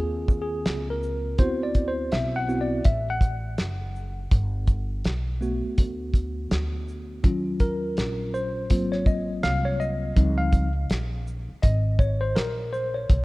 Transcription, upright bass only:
Already playing: D#2
0.66 C#2
1.39 D2
2.12 B1
2.85 A1
3.59 F#1
4.32 G1
5.05 B1
5.63 muted upright bass stroke
5.78 D2
6.51 D2
7.24 D#2
7.98 A#1
8.71 G#1
9.44 C2
10.17 C#2
10.90 A#1
11.49 muted upright bass stroke
11.64 G#1
12.37 A#1
13.10 B1

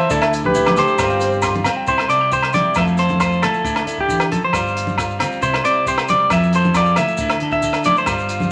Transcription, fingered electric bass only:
0.11 D2
0.99 G1
1.87 C2
2.09 C3
2.76 F2
3.64 D2
3.87 D3
4.53 G1
5.42 C2
5.65 C3
6.30 F2
7.18 D2
7.42 D3
8.07 G1

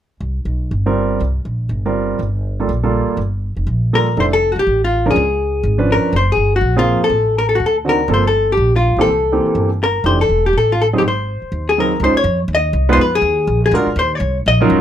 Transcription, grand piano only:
0.86 G3 C4 F4 A#4
1.85 G3 C4 F4 A#4
2.60 G3 A#3 F4 A4
2.83 G3 A#3 F4 A4
3.93 G3 A#3 F4 A4
4.17 G3 D4 E4 A4
5.06 F3 C#4 D4 A#4
5.78 F3 C#4 D4 B4
6.77 F3 A#3 C4 G#4
7.85 D#3 C4 D4 F#4
8.08 F3 A#3 C4 A4
8.98 E3 A#3 C4 G4
9.32 E3 A#3 C4 G4
10.05 E3 A3 D4 G4
10.93 F#3 C4 D#4 G#4
11.78 F#3 C4 D#4 G#4
12.03 G#3 C#4 D#4 F4 C5
12.89 G#3 B3 D#4 F4 B4
13.74 G#3 D4 F4 F#4 A#4
14.61 F#3 C#4 D#4 F4 A#4

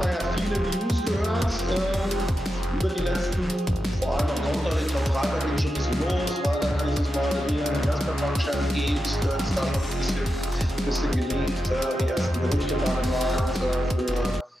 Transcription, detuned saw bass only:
0.20 F1
0.38 F1
1.42 F1
2.98 F1
4.19 C#2
5.75 C#2
5.93 C#2
6.97 C#2
8.53 C#2
8.70 C#2
9.05 G#1
9.57 C#2
9.74 F1
11.30 F1
12.52 F1
14.08 F1
14.25 F1

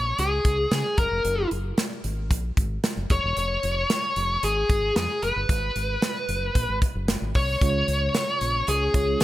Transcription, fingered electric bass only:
Already playing: A#1
0.18 C#2
0.45 C#2
0.71 C#3
0.98 F#1
1.11 F1
1.25 F#1
1.51 F#1
2.04 G#1
2.31 A#1
2.57 G#1
2.97 F#1
3.10 F1
3.24 E1
3.37 F1
3.63 F1
4.16 F1
4.43 G#1
4.70 G#1
4.96 F2
5.23 F1
5.36 G1
5.49 G#1
5.76 G#1
6.29 F#1
6.55 A#1
6.68 G#1
6.95 F#1
7.22 G#1
7.35 C2
7.61 C#2
7.88 C#2
8.41 A#1
8.68 C#2
8.94 C#2

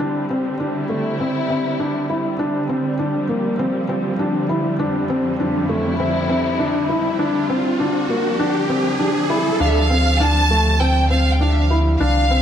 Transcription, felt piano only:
0.00 D4
0.30 C4
0.60 D4
0.89 A3
1.20 C4
1.50 C4
1.80 D4
2.09 E4
2.39 D4
2.69 C4
2.99 D4
3.29 A#3
3.59 C4
3.89 C4
4.19 D4
4.49 E4
4.79 D4
5.10 C4
5.40 D4
5.69 A3
6.00 C4
6.29 C4
6.59 D4
6.89 E4
7.19 D4
7.50 C4
7.80 D4
8.10 A#3
8.40 D4
8.70 C4
8.99 D4
9.30 E4
9.60 D4
9.90 C4
10.20 D4
10.51 A3
10.80 C4
11.10 C4
11.41 D4
11.71 E4
12.00 D4
12.31 C4

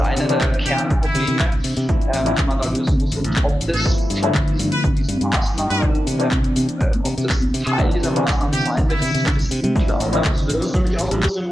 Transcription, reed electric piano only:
Already playing: E3 B3 C4 D4
0.28 E3 B3 C4 D4
1.89 F3 C4 D4 E4
2.25 F3 C4 D4 E4
3.85 F3 A3 B3 E4
4.22 F3 A3 B3 E4
5.82 E3 B3 C4 D4
6.18 E3 B3 C4 D4
7.78 E3 B3 C4 D4
8.15 E3 B3 C4 D4
9.75 F3 C4 D4 E4
10.12 F3 C4 D4 E4

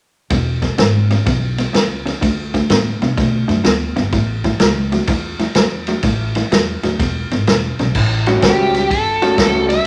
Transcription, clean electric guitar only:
0.30 E2 B2
0.62 E2 B2
0.78 E2 C#3
1.11 E2 C#3
1.26 E2 B2
1.58 E2 B2
1.73 E2 C#3
2.06 E2 C#3
2.21 D3 A3
2.54 D3 A3
2.70 D3 B3
3.02 D3 B3
3.18 D3 A3
3.48 D3 A3
3.64 D3 B3
3.96 D3 B3
4.13 A2 E3
4.44 A2 E3
4.60 A2 F#3
4.92 A2 F#3
5.09 A2 E3
5.40 A2 E3
5.56 A2 F#3
5.88 A2 F#3
6.03 A2 E3
6.36 A2 E3
6.52 A2 F#3
6.83 A2 F#3
6.99 E2 B2
7.32 E2 B2
7.48 E2 C#3
7.80 E2 C#3
8.27 A2 G3 C#4 F#4
8.42 A2 G3 C#4 F#4
9.22 A2 G3 C#4 F#4
9.39 A2 G3 C#4 F#4

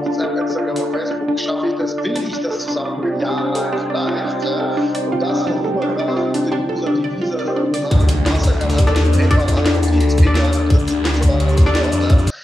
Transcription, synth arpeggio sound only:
0.06 D4
0.24 D4
0.41 D5
0.59 F4
0.76 D4
0.93 D4
1.11 D4
1.28 D4
1.46 D5
1.63 F4
1.81 D4
1.98 D4
2.16 D4
2.33 D4
2.50 A4
2.68 D4
2.85 D5
3.03 F4
3.20 D4
3.38 D4
3.55 A4
3.73 D4
3.90 D5
4.07 F4
4.25 D4
4.42 D4
4.60 A4
4.77 D4
4.95 D5
5.12 F4
5.30 D4
5.47 D4
5.64 A4
5.82 D4
5.99 D5
6.17 F4
6.34 D4
6.52 D4
6.69 A4
6.87 D4
7.04 D5
7.21 F4
7.39 D5
7.56 D4
7.74 D5

